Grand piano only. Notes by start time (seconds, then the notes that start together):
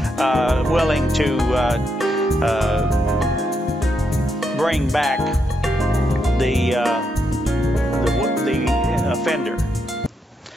Already playing: F4
0.80 D#4
1.39 G#4
2.01 G4
2.60 F4
3.21 F4
3.82 D#4
5.65 G4
6.25 F4
6.86 D#4
7.47 C#4
7.77 C#4
8.37 D#4
8.67 F4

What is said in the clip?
uh, willing to uh, uh, bring back the, uh, the the offender.